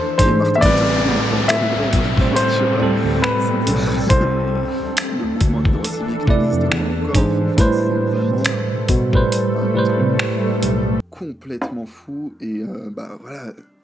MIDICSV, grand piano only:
0, 0, Header, 1, 2, 480
1, 0, Start_track
1, 0, Key_signature, 0, "minor"
1, 0, Tempo, 869565
1, 344, Time_signature, 4, 2, 24, 8
1, 6074, End_track
2, 0, Start_track
2, 0, Title_t, "Grand piano"
2, 0, Program_c, 0, 0
2, 0, Note_on_c, 0, 72, 90
2, 90, Note_off_c, 0, 72, 0
2, 98, Note_on_c, 0, 72, 88
2, 294, Note_off_c, 0, 72, 0
2, 306, Note_on_c, 0, 76, 84
2, 337, Note_on_c, 0, 74, 105
2, 341, Note_off_c, 0, 76, 0
2, 799, Note_off_c, 0, 74, 0
2, 818, Note_on_c, 0, 76, 100
2, 1299, Note_on_c, 0, 72, 87
2, 1316, Note_off_c, 0, 76, 0
2, 1779, Note_on_c, 0, 71, 81
2, 1796, Note_off_c, 0, 72, 0
2, 2239, Note_off_c, 0, 71, 0
2, 2260, Note_on_c, 0, 72, 85
2, 3200, Note_off_c, 0, 72, 0
2, 6074, End_track
0, 0, End_of_file